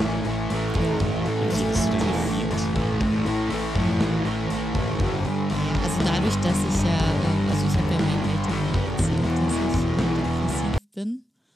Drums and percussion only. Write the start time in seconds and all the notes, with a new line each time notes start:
0.00 snare, open hi-hat
0.25 open hi-hat
0.50 open hi-hat
0.75 kick, open hi-hat
1.00 kick, open hi-hat
1.26 open hi-hat
1.51 open hi-hat
1.76 kick, open hi-hat
2.01 snare, open hi-hat
2.26 open hi-hat
2.51 open hi-hat
2.76 kick, open hi-hat
3.01 kick, open hi-hat
3.26 open hi-hat
3.50 open hi-hat
3.75 kick
4.01 snare, open hi-hat
4.25 open hi-hat
4.50 open hi-hat
4.75 kick, open hi-hat
5.00 kick, open hi-hat
5.25 open hi-hat
5.50 open hi-hat
5.75 kick, open hi-hat
6.00 snare, open hi-hat
6.25 open hi-hat
6.49 open hi-hat
6.75 kick, open hi-hat
7.00 kick, open hi-hat
7.25 open hi-hat
7.49 open hi-hat
7.74 kick, open hi-hat
7.99 snare, open hi-hat
8.24 open hi-hat
8.49 open hi-hat
8.74 kick, open hi-hat
8.99 kick, open hi-hat
9.24 snare, open hi-hat
9.49 open hi-hat
9.74 kick, open hi-hat
9.99 snare, open hi-hat
10.24 open hi-hat
10.48 open hi-hat
10.74 kick, open hi-hat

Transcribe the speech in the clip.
Ja. Und wie hast du da ich- reagiert? Naja, also dadurch, dass ich ja, äh, also ich habe ja meinen Eltern nie erzählt, dass ich äh, depressiv bin